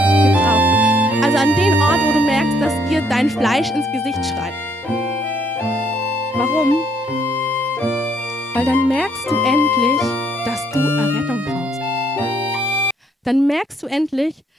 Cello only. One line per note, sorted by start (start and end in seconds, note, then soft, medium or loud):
0.00 0.37 G2 medium
0.35 0.74 F2 medium
0.72 1.10 A2 medium
1.10 1.48 A#2 medium
1.49 1.89 G2 medium
1.87 2.25 D#2 medium
2.26 2.65 D2 medium
2.64 3.01 F2 medium
3.02 3.38 A2 medium
3.39 4.10 A#2 medium
4.13 4.83 F2 medium
4.88 5.57 A#2 medium
5.60 6.30 A2 medium
6.34 7.04 A#2 medium
7.08 7.77 C3 medium
7.81 8.51 A#2 medium
8.55 9.25 F2 medium
9.29 9.97 A2 medium
10.01 10.70 A#2 medium
10.73 11.42 D3 medium
11.46 12.15 C3 medium
12.19 12.88 A#2 medium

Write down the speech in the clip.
Gibt's auch. Also an den Ort, wo du merkst, dass dir dein Fleisch ins Gesicht schreit. Warum? Weil dann merkst du endlich, dass du Errettung brauchst. Dann merkst du endlich,